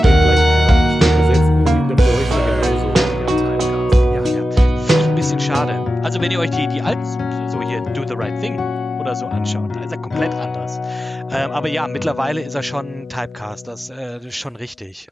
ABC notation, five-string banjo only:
X:1
M:6/8
L:1/8
Q:3/8=60
K:B
V:1 name="Five-string banjo"
[A,FA]2 A, A2 A, | B F B, B F B, | B2 B, B2 B, | z6 |
z6 | z6 | z6 |]